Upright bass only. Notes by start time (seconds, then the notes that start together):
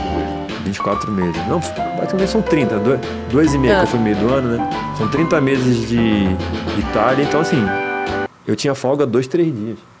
0.07 D#2
0.48 F2
0.77 muted upright bass stroke
0.92 D2
1.06 A#1
1.21 G1
1.34 F2
1.77 D2
2.19 C2
2.61 B1
2.74 G1
2.89 F1
3.02 E2
3.45 C2
3.87 B1
4.30 E1
4.72 G1
5.13 A1
5.41 muted upright bass stroke
5.53 C2
5.96 D2
6.39 E2
6.81 G2
7.10 muted upright bass stroke
7.24 F#2
7.65 A2
8.08 G2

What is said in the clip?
Duas. né? 24 meses. Não, praticamente são 30, dois, dois e meio É. que eu fui meio do ano, né? São 30 meses de Itália, então assim, eu tinha folga dois, três dias.